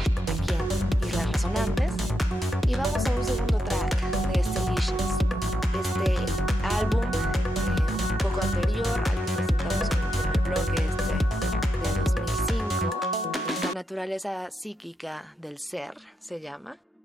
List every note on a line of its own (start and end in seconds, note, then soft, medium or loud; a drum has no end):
0.06 0.10 F#3 medium
0.06 13.73 F#4 medium
0.06 kick loud
0.06 closed hi-hat medium
0.17 0.24 F#1 medium
0.17 0.23 F#3 medium
0.17 cross-stick soft
0.17 closed hi-hat soft
0.27 0.35 F#1 loud
0.27 0.31 E3 loud
0.27 open hi-hat loud
0.38 0.46 F#1 medium
0.38 closed hi-hat soft
0.49 0.53 F#3 loud
0.49 kick loud
0.49 clap loud
0.49 closed hi-hat medium
0.59 0.67 F#1 medium
0.59 0.65 F#4 loud
0.59 cross-stick medium
0.59 closed hi-hat soft
0.70 0.78 F#1 loud
0.70 0.76 G3 loud
0.70 open hi-hat loud
0.81 0.88 F#1 medium
0.81 0.85 F#3 medium
0.81 closed hi-hat soft
0.92 kick loud
0.92 closed hi-hat medium
1.02 1.10 A1 medium
1.02 1.06 A3 medium
1.02 cross-stick soft
1.02 open hi-hat medium
1.13 1.21 A1 loud
1.13 1.15 F#3 medium
1.13 open hi-hat loud
1.24 1.31 A1 medium
1.24 closed hi-hat soft
1.34 1.38 F#3 medium
1.34 kick loud
1.34 cross-stick soft
1.34 clap loud
1.34 closed hi-hat medium
1.45 1.53 F#1 medium
1.45 1.51 F#4 loud
1.45 closed hi-hat soft
1.56 1.63 F#1 loud
1.56 1.62 G3 loud
1.56 open hi-hat loud
1.67 1.74 F#1 medium
1.67 closed hi-hat soft
1.77 1.80 F#3 loud
1.77 kick loud
1.77 cross-stick medium
1.77 closed hi-hat medium
1.88 1.96 A1 medium
1.88 1.92 F#3 medium
1.88 closed hi-hat soft
1.99 2.06 A1 loud
1.99 open hi-hat loud
2.10 2.17 A1 medium
2.10 closed hi-hat soft
2.20 2.24 F#3 medium
2.20 kick loud
2.20 cross-stick soft
2.20 clap loud
2.20 closed hi-hat medium
2.31 2.38 F#2 medium
2.31 2.37 F#4 loud
2.31 closed hi-hat soft
2.42 2.49 F#2 loud
2.42 2.44 F#4 medium
2.42 open hi-hat loud
2.52 2.60 F#2 medium
2.52 cross-stick soft
2.52 closed hi-hat soft
2.63 kick loud
2.63 closed hi-hat medium
2.74 2.81 F#1 medium
2.74 2.78 F#3 medium
2.74 clap soft
2.74 closed hi-hat soft
2.85 2.92 F#1 loud
2.85 2.88 G3 loud
2.85 open hi-hat loud
2.95 3.03 F#1 medium
2.95 2.99 A3 loud
2.95 cross-stick medium
3.06 3.10 F#3 medium
3.06 kick loud
3.06 clap loud
3.06 closed hi-hat medium
3.17 3.24 F#1 medium
3.17 3.23 F#4 loud
3.17 closed hi-hat soft
3.27 3.35 F#1 loud
3.27 3.30 F#4 medium
3.27 open hi-hat loud
3.38 3.46 F#1 loud
3.38 closed hi-hat soft
3.49 3.53 F#3 medium
3.49 kick loud
3.49 closed hi-hat medium
3.60 3.67 F#1 medium
3.60 3.65 F#3 medium
3.60 closed hi-hat soft
3.70 3.78 F#1 loud
3.70 3.74 E3 loud
3.70 cross-stick soft
3.70 open hi-hat loud
3.81 3.88 F#1 medium
3.92 3.96 F#3 loud
3.92 kick loud
3.92 clap loud
4.02 4.10 F#1 medium
4.02 4.08 F#4 loud
4.02 closed hi-hat soft
4.13 4.21 F#1 loud
4.13 4.19 G3 loud
4.13 cross-stick medium
4.13 open hi-hat loud
4.24 4.31 F#1 medium
4.24 4.28 F#3 medium
4.24 closed hi-hat soft
4.35 kick loud
4.35 closed hi-hat medium
4.45 4.53 A1 medium
4.45 4.49 A3 medium
4.45 open hi-hat medium
4.56 4.63 A1 loud
4.56 4.58 F#3 medium
4.56 cross-stick soft
4.56 open hi-hat loud
4.67 4.74 A1 medium
4.67 closed hi-hat soft
4.77 4.81 F#3 medium
4.77 kick loud
4.77 clap loud
4.77 closed hi-hat medium
4.88 4.96 F#1 medium
4.88 4.94 F#4 loud
4.88 cross-stick soft
4.88 closed hi-hat soft
4.99 5.06 F#1 loud
4.99 5.05 G3 loud
4.99 open hi-hat loud
5.10 5.17 F#1 medium
5.10 closed hi-hat soft
5.20 5.23 F#3 loud
5.20 kick loud
5.20 closed hi-hat medium
5.31 5.38 A1 medium
5.31 5.35 F#3 medium
5.31 cross-stick medium
5.31 closed hi-hat soft
5.42 5.49 A1 loud
5.42 open hi-hat loud
5.52 5.60 A1 medium
5.52 closed hi-hat soft
5.63 5.67 F#3 medium
5.63 kick loud
5.63 clap loud
5.63 closed hi-hat medium
5.74 5.81 F#2 medium
5.74 5.80 F#4 loud
5.74 cross-stick soft
5.74 closed hi-hat soft
5.84 5.92 F#2 loud
5.84 5.87 F#4 medium
5.84 open hi-hat loud
5.95 6.03 F#2 medium
5.95 closed hi-hat soft
6.06 kick loud
6.06 cross-stick soft
6.06 closed hi-hat medium
6.17 6.24 F#1 medium
6.17 6.21 F#3 medium
6.17 clap soft
6.17 closed hi-hat soft
6.27 6.35 F#1 loud
6.27 6.31 E3 medium
6.27 open hi-hat loud
6.38 6.46 F#1 medium
6.38 6.44 F#3 medium
6.38 closed hi-hat soft
6.49 6.55 G3 medium
6.49 kick loud
6.49 cross-stick medium
6.49 clap loud
6.49 closed hi-hat medium
6.59 6.67 F#1 medium
6.59 6.62 F#3 medium
6.59 closed hi-hat soft
6.70 6.78 F#1 loud
6.70 6.74 F#4 medium
6.70 open hi-hat loud
6.81 6.88 F#1 medium
6.81 6.83 A3 loud
6.81 closed hi-hat soft
6.92 6.96 F#3 medium
6.92 kick loud
6.92 closed hi-hat medium
7.02 7.10 F#1 medium
7.02 7.08 F#3 medium
7.02 cross-stick soft
7.02 closed hi-hat soft
7.13 7.21 F#1 loud
7.13 7.17 E3 loud
7.13 open hi-hat loud
7.24 7.31 F#1 medium
7.24 closed hi-hat soft
7.34 7.38 F#3 loud
7.34 kick loud
7.34 clap loud
7.34 closed hi-hat medium
7.45 7.53 F#1 medium
7.45 7.51 F#4 loud
7.45 cross-stick medium
7.45 closed hi-hat soft
7.56 7.63 F#1 loud
7.56 7.62 G3 loud
7.56 open hi-hat loud
7.67 7.74 F#1 medium
7.67 7.71 F#3 medium
7.67 closed hi-hat soft
7.77 kick loud
7.77 closed hi-hat medium
7.88 7.96 A1 medium
7.88 7.92 A3 medium
7.88 cross-stick soft
7.88 open hi-hat medium
7.99 8.06 A1 loud
7.99 8.01 F#3 medium
7.99 open hi-hat loud
8.10 8.17 A1 medium
8.10 closed hi-hat soft
8.20 8.24 F#3 medium
8.20 kick loud
8.20 cross-stick soft
8.20 clap loud
8.20 closed hi-hat medium
8.31 8.38 F#1 medium
8.31 8.37 F#4 loud
8.31 closed hi-hat soft
8.42 8.49 F#1 loud
8.42 8.48 G3 loud
8.42 open hi-hat loud
8.52 8.60 F#1 medium
8.63 8.65 F#3 loud
8.63 kick loud
8.63 cross-stick medium
8.63 closed hi-hat medium
8.74 8.81 A1 medium
8.74 8.78 F#3 medium
8.74 closed hi-hat soft
8.85 8.92 A1 loud
8.85 open hi-hat loud
8.95 9.03 A1 medium
8.95 closed hi-hat soft
9.06 9.10 F#3 medium
9.06 kick loud
9.06 cross-stick soft
9.06 clap loud
9.06 closed hi-hat medium
9.17 9.24 F#2 medium
9.17 9.23 F#4 loud
9.17 closed hi-hat soft
9.27 9.35 F#2 loud
9.27 9.30 F#4 medium
9.27 open hi-hat loud
9.38 9.46 F#2 medium
9.38 cross-stick soft
9.38 closed hi-hat soft
9.49 kick loud
9.49 closed hi-hat medium
9.60 9.67 F#1 medium
9.60 9.63 F#3 medium
9.60 clap soft
9.60 closed hi-hat soft
9.70 9.78 F#1 loud
9.70 9.74 G3 loud
9.70 open hi-hat loud
9.81 9.88 F#1 medium
9.81 9.85 A3 loud
9.81 cross-stick medium
9.92 9.96 F#3 medium
9.92 kick loud
9.92 clap loud
9.92 closed hi-hat medium
10.02 10.10 F#1 medium
10.02 10.08 F#4 loud
10.02 closed hi-hat soft
10.13 10.21 F#1 loud
10.13 10.15 F#4 medium
10.13 open hi-hat loud
10.24 10.31 F#1 medium
10.24 closed hi-hat soft
10.34 10.38 F#3 medium
10.34 kick loud
10.34 closed hi-hat medium
10.45 10.53 F#1 medium
10.45 10.51 F#3 medium
10.45 closed hi-hat soft
10.56 10.63 F#1 loud
10.56 10.60 E3 loud
10.56 cross-stick soft
10.56 open hi-hat loud
10.67 10.74 F#1 medium
10.67 closed hi-hat soft
10.77 10.81 F#3 loud
10.77 kick loud
10.77 clap loud
10.77 closed hi-hat medium
10.88 10.96 F#1 medium
10.88 10.94 F#4 loud
10.88 closed hi-hat soft
10.99 11.06 F#1 loud
10.99 11.05 G3 loud
10.99 cross-stick medium
10.99 open hi-hat loud
11.10 11.17 F#1 medium
11.10 11.13 F#3 medium
11.10 closed hi-hat soft
11.20 kick loud
11.20 closed hi-hat medium
11.31 11.38 A1 medium
11.31 11.35 A3 medium
11.31 open hi-hat medium
11.42 11.49 A1 loud
11.42 11.44 F#3 medium
11.42 cross-stick soft
11.42 open hi-hat loud
11.52 11.60 A1 medium
11.52 closed hi-hat soft
11.63 11.67 F#3 medium
11.63 kick loud
11.63 clap loud
11.63 closed hi-hat medium
11.74 11.81 F#1 medium
11.74 11.80 F#4 loud
11.74 cross-stick soft
11.74 closed hi-hat soft
11.85 11.92 F#1 loud
11.85 11.90 G3 loud
11.85 open hi-hat loud
11.95 12.03 F#1 medium
11.95 closed hi-hat soft
12.06 12.08 F#3 loud
12.06 kick loud
12.06 closed hi-hat medium
12.17 12.24 A1 medium
12.17 12.21 F#3 medium
12.17 cross-stick medium
12.17 closed hi-hat soft
12.27 12.35 A1 loud
12.27 open hi-hat loud
12.38 12.46 A1 medium
12.49 12.53 F#3 medium
12.49 kick loud
12.49 clap loud
12.49 closed hi-hat medium
12.60 12.67 F#2 medium
12.60 12.65 F#4 loud
12.60 cross-stick soft
12.60 closed hi-hat soft
12.70 12.78 F#2 loud
12.70 12.73 F#4 medium
12.70 open hi-hat loud
12.81 12.88 F#2 medium
12.81 closed hi-hat soft
12.92 cross-stick soft
12.92 closed hi-hat medium
13.02 13.06 F#3 medium
13.02 clap soft
13.02 closed hi-hat soft
13.13 13.15 A3 loud
13.13 open hi-hat loud
13.24 13.28 E3 medium
13.24 closed hi-hat soft
13.35 13.37 A3 medium
13.35 snare medium
13.35 clap loud
13.35 closed hi-hat medium
13.45 13.49 E3 medium
13.45 snare medium
13.45 closed hi-hat soft
13.56 13.60 F#3 medium
13.56 open hi-hat loud
13.63 snare loud